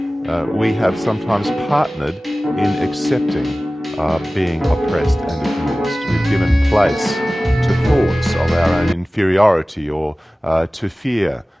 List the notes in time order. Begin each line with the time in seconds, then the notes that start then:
Already playing: C#4 B4
0.24 open hi-hat
0.44 E3 A3
0.50 C#4 F#4
0.65 F#4, open hi-hat
0.89 snare
1.05 open hi-hat
1.28 snare
1.44 D3 A3 B3 B4, open hi-hat
1.49 F#4
1.69 snare
1.84 open hi-hat
2.07 closed hi-hat
2.24 D4, open hi-hat
2.44 D3 A3
2.50 B3 F#4
2.65 open hi-hat
3.04 D4, open hi-hat
3.28 snare
3.45 open hi-hat
3.84 F#4, open hi-hat
4.09 snare
4.24 open hi-hat
4.47 closed hi-hat
4.61 C#3 A3 B4, kick, open hi-hat, tambourine
4.67 B3 G#4
4.88 snare, tambourine
5.05 kick, open hi-hat
5.29 tambourine
5.44 C#4, snare, open hi-hat, tambourine
5.66 C#3 A3 B3, closed hi-hat, tambourine
5.71 G#4
5.85 B4, open hi-hat
6.07 A1, snare, tambourine
6.25 C#4 C#5, open hi-hat, tambourine
6.47 C#2, kick, tambourine
6.65 open hi-hat
6.84 C#3 A3
6.89 B3, tambourine
6.93 A4
7.05 F#4 A4, snare, open hi-hat, tambourine
7.27 snare, tambourine
7.45 E1, kick, open hi-hat
7.68 snare, tambourine
7.84 E3 G#3 D4 G#4 B4, kick, open hi-hat, tambourine
7.88 F#4
8.08 snare, tambourine
8.25 snare, open hi-hat
8.48 snare, open hi-hat, tambourine
8.65 D4, snare, open hi-hat, tambourine
8.84 E3 G#3, open hi-hat, tambourine
8.89 snare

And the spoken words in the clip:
uh, we have sometimes partnered in accepting uh, being oppressed and abused. We've given place to thoughts of our own inferiority or uh, to fear